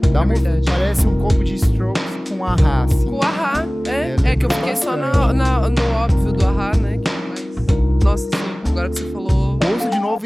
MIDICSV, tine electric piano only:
0, 0, Header, 1, 2, 480
1, 0, Start_track
1, 0, Tempo, 638298
1, 24, Time_signature, 4, 2, 24, 8
1, 7658, End_track
2, 0, Start_track
2, 0, Title_t, "Tine electric piano"
2, 0, Program_c, 0, 4
2, 0, Note_on_c, 0, 57, 54
2, 0, Note_on_c, 0, 65, 62
2, 13, Note_on_c, 0, 56, 69
2, 14, Note_on_c, 0, 60, 62
2, 21, Note_on_c, 0, 63, 65
2, 24, Note_on_c, 0, 64, 66
2, 30, Note_on_c, 0, 70, 75
2, 159, Note_off_c, 0, 65, 0
2, 162, Note_off_c, 0, 57, 0
2, 723, Note_off_c, 0, 60, 0
2, 723, Note_on_c, 0, 55, 75
2, 733, Note_off_c, 0, 63, 0
2, 733, Note_on_c, 0, 60, 64
2, 739, Note_off_c, 0, 56, 0
2, 742, Note_on_c, 0, 63, 64
2, 744, Note_off_c, 0, 64, 0
2, 747, Note_off_c, 0, 70, 0
2, 750, Note_on_c, 0, 65, 67
2, 759, Note_on_c, 0, 69, 64
2, 807, Note_on_c, 0, 70, 79
2, 813, Note_off_c, 0, 69, 0
2, 1910, Note_off_c, 0, 55, 0
2, 1914, Note_off_c, 0, 60, 0
2, 1919, Note_off_c, 0, 63, 0
2, 1923, Note_off_c, 0, 65, 0
2, 1939, Note_on_c, 0, 55, 71
2, 1941, Note_on_c, 0, 62, 66
2, 1945, Note_off_c, 0, 70, 0
2, 1946, Note_on_c, 0, 63, 65
2, 1949, Note_on_c, 0, 65, 67
2, 1954, Note_on_c, 0, 70, 76
2, 2645, Note_on_c, 0, 57, 69
2, 2654, Note_on_c, 0, 60, 64
2, 2655, Note_off_c, 0, 62, 0
2, 2661, Note_off_c, 0, 55, 0
2, 2664, Note_off_c, 0, 65, 0
2, 2664, Note_on_c, 0, 62, 67
2, 2665, Note_off_c, 0, 63, 0
2, 2669, Note_off_c, 0, 70, 0
2, 2673, Note_on_c, 0, 65, 68
2, 2680, Note_on_c, 0, 69, 85
2, 3374, Note_off_c, 0, 65, 0
2, 3378, Note_off_c, 0, 69, 0
2, 3385, Note_on_c, 0, 77, 64
2, 3391, Note_on_c, 0, 69, 53
2, 3613, Note_off_c, 0, 77, 0
2, 3616, Note_off_c, 0, 69, 0
2, 3623, Note_on_c, 0, 74, 77
2, 3629, Note_on_c, 0, 65, 61
2, 3765, Note_off_c, 0, 74, 0
2, 3769, Note_off_c, 0, 65, 0
2, 3774, Note_on_c, 0, 72, 63
2, 3830, Note_off_c, 0, 57, 0
2, 3835, Note_off_c, 0, 60, 0
2, 3840, Note_off_c, 0, 62, 0
2, 3859, Note_on_c, 0, 56, 71
2, 3862, Note_on_c, 0, 60, 68
2, 3868, Note_on_c, 0, 63, 64
2, 3871, Note_on_c, 0, 64, 64
2, 3875, Note_on_c, 0, 70, 77
2, 4002, Note_off_c, 0, 72, 0
2, 4572, Note_off_c, 0, 60, 0
2, 4572, Note_on_c, 0, 55, 75
2, 4581, Note_off_c, 0, 56, 0
2, 4581, Note_off_c, 0, 63, 0
2, 4581, Note_on_c, 0, 60, 63
2, 4587, Note_off_c, 0, 64, 0
2, 4590, Note_off_c, 0, 70, 0
2, 4590, Note_on_c, 0, 63, 65
2, 4598, Note_on_c, 0, 65, 65
2, 4606, Note_on_c, 0, 70, 81
2, 5754, Note_off_c, 0, 55, 0
2, 5759, Note_off_c, 0, 60, 0
2, 5763, Note_off_c, 0, 63, 0
2, 5767, Note_off_c, 0, 65, 0
2, 5772, Note_off_c, 0, 70, 0
2, 5776, Note_on_c, 0, 55, 69
2, 5781, Note_on_c, 0, 62, 64
2, 5786, Note_on_c, 0, 63, 64
2, 5790, Note_on_c, 0, 65, 66
2, 5793, Note_on_c, 0, 70, 79
2, 6484, Note_on_c, 0, 57, 71
2, 6493, Note_on_c, 0, 60, 67
2, 6494, Note_off_c, 0, 62, 0
2, 6500, Note_off_c, 0, 55, 0
2, 6503, Note_off_c, 0, 63, 0
2, 6503, Note_on_c, 0, 62, 65
2, 6507, Note_off_c, 0, 65, 0
2, 6509, Note_off_c, 0, 70, 0
2, 6512, Note_on_c, 0, 63, 57
2, 6521, Note_on_c, 0, 69, 77
2, 6558, Note_on_c, 0, 65, 65
2, 6569, Note_off_c, 0, 63, 0
2, 7219, Note_off_c, 0, 65, 0
2, 7219, Note_off_c, 0, 69, 0
2, 7225, Note_on_c, 0, 74, 65
2, 7228, Note_on_c, 0, 65, 55
2, 7367, Note_off_c, 0, 74, 0
2, 7368, Note_off_c, 0, 65, 0
2, 7372, Note_on_c, 0, 77, 74
2, 7377, Note_on_c, 0, 69, 58
2, 7459, Note_off_c, 0, 77, 0
2, 7461, Note_off_c, 0, 69, 0
2, 7463, Note_on_c, 0, 79, 72
2, 7606, Note_off_c, 0, 79, 0
2, 7615, Note_on_c, 0, 77, 60
2, 7619, Note_on_c, 0, 69, 54
2, 7658, Note_off_c, 0, 57, 0
2, 7658, Note_off_c, 0, 60, 0
2, 7658, Note_off_c, 0, 62, 0
2, 7658, Note_off_c, 0, 69, 0
2, 7658, Note_off_c, 0, 77, 0
2, 7658, End_track
0, 0, End_of_file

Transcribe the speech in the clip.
Dá é uma- verdade. parece um combo de Strokes com Ahá, assim. Com Ahá, É, é. É, que eu fiquei só na, bastante. na- no óbvio do Ahá, né? Mas, nossa, sim, agora que você falou. Ouça de novo